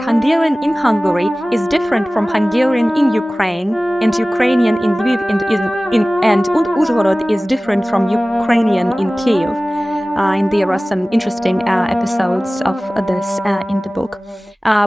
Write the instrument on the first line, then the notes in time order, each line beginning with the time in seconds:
duduk
Already playing: G3 C4
0.09 D4
0.53 G3 D4
1.44 F4
1.97 G4
2.07 F4
2.16 D#4
2.25 F4
2.33 D#4
2.79 D#4
3.69 F4
4.11 F4
5.00 G4
5.88 F4
6.75 D#4
7.61 A#3
8.93 C4
8.99 D4
9.06 C4
9.35 D4
10.21 D4
10.53 D#4
10.61 D4
10.70 C4
10.79 D4
11.07 A#3
12.36 C4
12.80 G3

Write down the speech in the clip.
Hungarian in Hungary is different from Hungarian in Ukraine, and Ukrainian in Lviv in, in, in, and Uzhhorod is different from Ukrainian in Kiev. Uh, and there are some interesting uh, episodes of this uh, in the book. Uh,